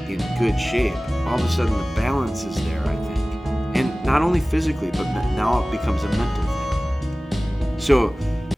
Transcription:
Already playing: reed electric piano E3 B3 D#4, horn section B3 D#4 D#5
0.19 fingered electric bass B1, harmonica F#5, snare, closed hi-hat, tambourine
0.36 harmonica G#5
0.48 reed electric piano E3 B3 D#4, harmonica F#5, kick, closed hi-hat
0.67 harmonica E5
0.78 harmonica C#5, kick, closed hi-hat
0.94 harmonica E5, snare
1.07 fingered electric bass C#2, reed electric piano E3 B3 E4, harmonica C#5, closed hi-hat
1.26 harmonica B4
1.38 fingered electric bass E2, harmonica G#4, snare, closed hi-hat, tambourine
1.66 reed electric piano E3 B3 D#4, kick, closed hi-hat
1.71 harmonica C#5
1.97 fingered electric bass F#2, horn section F#3 G#3 G#4, kick, closed hi-hat
2.26 reed electric piano G#3 A3 E4, closed hi-hat
2.56 fingered electric bass C#2, snare, closed hi-hat, tambourine
2.85 reed electric piano G#3 A3 E4, kick, closed hi-hat
3.16 kick, closed hi-hat
3.44 fingered electric bass C#2, reed electric piano G#3 A3 E4 G#5, closed hi-hat
3.75 fingered electric bass F#3, reed electric piano F#5, snare, closed hi-hat, tambourine
4.03 fingered electric bass D2, reed electric piano G#3 A3 E4 E5, kick, closed hi-hat
4.34 fingered electric bass C#2, horn section D#3 B3 D#4, kick, closed hi-hat
4.63 reed electric piano E3 B3 D#4, closed hi-hat
4.93 fingered electric bass B1, harmonica F#5, snare, closed hi-hat, tambourine
5.14 harmonica G#5
5.22 reed electric piano E3 B3 F#4, kick, closed hi-hat
5.28 harmonica F#5
5.44 harmonica E5
5.53 kick, closed hi-hat
5.57 harmonica C#5
5.73 harmonica E5
5.82 fingered electric bass C#2, reed electric piano E3 B3 D#4, closed hi-hat
5.88 harmonica C#5
6.03 harmonica B4
6.12 fingered electric bass G#1, snare, closed hi-hat, tambourine
6.17 harmonica G#4
6.41 reed electric piano E3 B3 D#4, kick, closed hi-hat
6.47 harmonica C#5
6.72 fingered electric bass C#2, kick, closed hi-hat
7.01 reed electric piano E3 B3 D#4, closed hi-hat
7.31 fingered electric bass G#1, snare, closed hi-hat, tambourine
7.60 reed electric piano E3 B3 D#4, kick, closed hi-hat
7.77 snare
7.91 kick, closed hi-hat
8.19 fingered electric bass G#1, reed electric piano E3 B3 D#4, closed hi-hat
8.50 fingered electric bass B1, closed hi-hat, tambourine

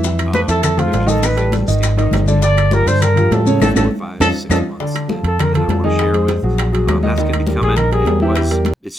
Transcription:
Already playing: fingered electric bass F2
0.04 grand piano E3 E4 E5, high bongo, high conga, maracas
0.18 high bongo, high conga, high timbale, claves, maracas
0.33 grand piano A3 A4 C5, trumpet B4, high bongo, high conga, maracas
0.48 fingered electric bass F2, grand piano E3 E4 E5, trumpet A4, high bongo, high conga, high timbale, maracas
0.63 trumpet A4, high bongo, high conga, low conga, high timbale, claves, maracas
0.77 grand piano A3 A4 C5, trumpet F4, high bongo, high conga, low conga, high timbale, maracas
0.92 fingered electric bass A1, high bongo, low bongo, high conga, high timbale, maracas
1.06 grand piano D#3 D#4 D#5, trumpet A4, high conga, maracas
1.23 trumpet B4, high bongo, high conga, high timbale, claves, maracas
1.36 grand piano G3 G4 A4, high bongo, high timbale, maracas
1.52 grand piano G3 A4, high bongo, high conga, high timbale, maracas
1.67 fingered electric bass G#1, grand piano D#3 D#4 D#5, high bongo, high conga, maracas
1.82 high bongo, high conga, high timbale, claves, maracas
1.97 grand piano D#3 D#4 D#5, high bongo, high conga, high timbale, maracas
2.11 fingered electric bass G1, high bongo, low bongo, high conga, high timbale, low timbale, claves, maracas
2.26 grand piano D3 D4 D5, high conga, maracas
2.42 grand piano D3 D4 D5, trumpet D5, high bongo, maracas
2.56 high bongo, high conga, high timbale, claves, maracas
2.71 grand piano F3 F4 G4, trumpet A#4, high bongo, high conga, maracas
2.86 fingered electric bass G2, grand piano D3 D4 D5, trumpet C5, high bongo, high conga, high timbale, maracas
3.01 trumpet A#4, high bongo, high conga, low conga, high timbale, claves, maracas
3.16 grand piano F3 F4 G4, high bongo, high conga, low conga, high timbale, maracas
3.31 fingered electric bass A2, trumpet A4, high bongo, low bongo, high conga, high timbale, low timbale, maracas
3.45 grand piano C#3 C#4 C#5, high conga, maracas
3.60 fingered electric bass A1, grand piano A3 C#4 E4, trumpet A4, low bongo, high conga, high timbale, claves, maracas
3.75 fingered electric bass A1, grand piano A3 C#4 E4, trumpet A4, low bongo, high conga, high timbale, claves, maracas
4.20 fingered electric bass F2, grand piano C#4 D#4 F4, trumpet A4, low bongo, high conga, high timbale, claves, maracas
4.49 fingered electric bass F2, grand piano C#4 D#4 F4, trumpet A4, low bongo, high conga, high timbale, claves, maracas
4.80 grand piano D3 D4 D5, high bongo, high conga
4.95 high bongo, high conga, high timbale, claves
5.09 grand piano F3 F4 A4, high bongo, high conga
5.23 fingered electric bass F2, trumpet A4, high bongo, high conga, high timbale
5.39 grand piano D3 D4 D5, trumpet A#4, high bongo, high conga, low conga, high timbale, claves
5.54 grand piano F3 F4 A4, trumpet A4, high bongo, high conga, low conga, high timbale
5.68 fingered electric bass F2, grand piano F3 F4 A4, high bongo, low bongo, high conga, high timbale, low timbale
5.84 grand piano D#3 D#4 D#5, trumpet G#4, high conga
5.99 high bongo, high conga, high timbale, claves
6.13 grand piano G#3 G#4 C5, high bongo, high conga, high timbale
6.28 high bongo, high conga, high timbale
6.43 fingered electric bass A#1, grand piano F#3 F#4 G#4, high bongo, high conga
6.58 high bongo, high conga, high timbale, claves
6.72 grand piano F#3 F#4 G#4, high bongo, high conga, high timbale
6.87 fingered electric bass D#2, high bongo, low bongo, high conga, high timbale, low timbale, claves
7.03 grand piano D#3 D#4 D#5, high conga
7.17 grand piano D#3 D#4 D#5, high bongo, high conga
7.32 high bongo, high conga, high timbale, claves
7.47 grand piano G3 G4 A#4, high bongo, high conga
7.61 fingered electric bass A#1, trumpet G#4, high bongo, high conga, high timbale
7.76 grand piano D#3 D#4 D#5, trumpet A#4, high bongo, high conga, low conga, high timbale, claves
7.91 grand piano G3 G4 A#4, trumpet G#4, high bongo, high conga, high timbale
8.05 fingered electric bass E2, grand piano G3 G4 A#4, high bongo, low bongo, high conga, high timbale, low timbale
8.20 grand piano E3 E4 E5, trumpet G4, high conga
8.36 high bongo, high timbale, claves
8.50 grand piano G3 G4 A#4, high bongo, high conga, high timbale
8.65 high bongo, high conga, high timbale

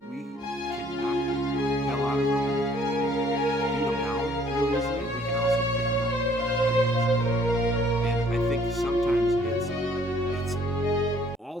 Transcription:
Already playing: double bass section C#2, cello section C#3, viola section G#3 C#4, violin section A#4
0.39 double bass section C#2, cello section C#3, violin section F4, viola section F4
0.43 violin section G#5
0.72 violin section F5
1.00 violin section G#5
1.29 violin section F5
1.56 violin section G#4 G#5
1.60 viola section G#4
1.88 violin section F5
2.15 violin section G#5
2.46 violin section F5
2.72 violin section A#4 G#5, viola section A#4
3.06 violin section F5
3.35 violin section G#5
3.63 violin section F5
3.91 violin section G#5
4.18 violin section F5
4.45 viola section G#4, violin section G#4 G#5
4.74 viola section C5, violin section C5 F5
5.00 double bass section A#1, cello section A#2, violin section C#5, viola section C#5
5.30 violin section F5
5.56 violin section C#5
5.83 violin section F5
6.11 violin section C5 C#5, viola section C5
6.38 violin section F5
6.65 violin section C#5
6.95 violin section F5
7.22 violin section A#4 C#5, viola section A#4
7.49 violin section F5
7.75 violin section C#5
8.03 violin section F5
8.28 viola section F4, violin section F4 C#5
8.56 violin section F5
8.85 violin section C#5
9.14 violin section F5
9.41 double bass section F#1, cello section F#2, viola section F#4, violin section F#4 C#5
9.71 violin section D#5
9.98 violin section C#5
10.28 violin section D#5
10.54 violin section G#4 C#5, viola section G#4
10.85 violin section D#5
11.13 violin section C#5

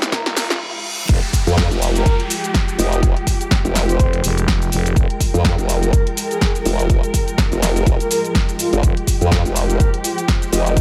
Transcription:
Already playing: string section F3 G#3 G4, ambient pad G#3 F4 G5, riser
0.02 fm bass G1, snare, closed hi-hat, cabasa
0.12 soft synth lead A#4, kick, snare, closed hi-hat, reverse cymbal, cabasa
0.26 snare, closed hi-hat
0.36 soft synth lead A#4, snare, open hi-hat, cabasa
0.50 snare, closed hi-hat, cabasa
1.09 fm bass F1, string section F3 G#3 G4, ambient pad F4, kick, closed hi-hat, crash, downlifter, cabasa
1.20 ambient pad G#3, closed hi-hat
1.33 ambient pad G5, kick, open hi-hat, cabasa
1.47 wobble bass F2, closed hi-hat, cabasa
1.57 kick, snare, closed hi-hat, cabasa
1.71 wobble bass F1, closed hi-hat, cabasa
1.82 open hi-hat, cabasa
1.96 soft synth lead A#4, closed hi-hat, cabasa
2.06 soft synth lead A#4, kick, closed hi-hat, cabasa
2.20 closed hi-hat
2.30 open hi-hat, cabasa
2.44 closed hi-hat, cabasa
2.54 kick, snare, closed hi-hat, cabasa
2.68 closed hi-hat, cabasa
2.78 wobble bass F1, soft synth lead D#5, open hi-hat, cabasa
2.92 soft synth lead D#5, closed hi-hat, cabasa
3.03 kick, closed hi-hat, cabasa
3.17 closed hi-hat
3.27 kick, open hi-hat, cabasa
3.41 closed hi-hat, cabasa
3.51 kick, snare, closed hi-hat, cabasa
3.65 wobble bass F1, closed hi-hat, cabasa
3.75 snare, open hi-hat, cabasa
3.89 soft synth lead C5, closed hi-hat, cabasa
3.99 fm bass F1, kick, closed hi-hat, cabasa
4.13 closed hi-hat
4.24 fm bass F1, open hi-hat, cabasa
4.38 closed hi-hat, cabasa
4.48 kick, snare, closed hi-hat, cabasa
4.62 closed hi-hat, cabasa
4.72 fm bass F1, open hi-hat, cabasa
4.86 closed hi-hat, cabasa
4.96 fm bass F1, string section A#4, kick, closed hi-hat, cabasa
5.10 closed hi-hat
5.20 kick, open hi-hat, cabasa
5.34 wobble bass F2, closed hi-hat, cabasa
5.45 kick, snare, closed hi-hat, cabasa
5.58 wobble bass F1, closed hi-hat, cabasa
5.69 open hi-hat, cabasa
5.83 soft synth lead A#4, closed hi-hat, cabasa
5.93 soft synth lead A#4, kick, closed hi-hat, cabasa
6.07 closed hi-hat
6.17 open hi-hat, cabasa
6.31 soft synth lead G#4, closed hi-hat, cabasa
6.41 soft synth lead G#4, kick, snare, closed hi-hat, cabasa
6.55 closed hi-hat, cabasa
6.65 wobble bass F1, open hi-hat, cabasa
6.79 closed hi-hat, cabasa
6.90 kick, closed hi-hat, cabasa
7.03 closed hi-hat, cabasa
7.14 kick, open hi-hat, cabasa
7.28 closed hi-hat, cabasa
7.38 kick, snare, closed hi-hat, cabasa
7.52 wobble bass F1, closed hi-hat, cabasa
7.62 snare, open hi-hat, cabasa
7.76 closed hi-hat, cabasa
7.86 wobble bass F1, kick, closed hi-hat, cabasa
8.00 soft synth lead A#4, closed hi-hat, cabasa
8.11 soft synth lead A#4, open hi-hat, cabasa
8.25 closed hi-hat, cabasa
8.35 kick, snare, closed hi-hat, cabasa
8.49 closed hi-hat, cabasa
8.59 soft synth lead F4, open hi-hat, cabasa
8.73 wobble bass G1, soft synth lead F4, closed hi-hat, cabasa
8.83 fm bass F1, string section G4, kick, closed hi-hat, cabasa
8.97 closed hi-hat
9.07 ambient pad C5, kick, open hi-hat, cabasa
9.21 wobble bass F2, closed hi-hat, cabasa
9.32 kick, snare, closed hi-hat, cabasa
9.45 wobble bass F1, closed hi-hat, cabasa
9.56 open hi-hat, cabasa
9.70 soft synth lead A#4, closed hi-hat, cabasa
9.80 soft synth lead A#4, kick, closed hi-hat, cabasa
9.94 closed hi-hat
10.04 open hi-hat, cabasa
10.18 closed hi-hat, cabasa
10.28 kick, snare, closed hi-hat, cabasa
10.42 closed hi-hat, cabasa
10.52 wobble bass F1, soft synth lead D#5, open hi-hat, cabasa
10.66 soft synth lead D#5, closed hi-hat, cabasa
10.77 kick, closed hi-hat

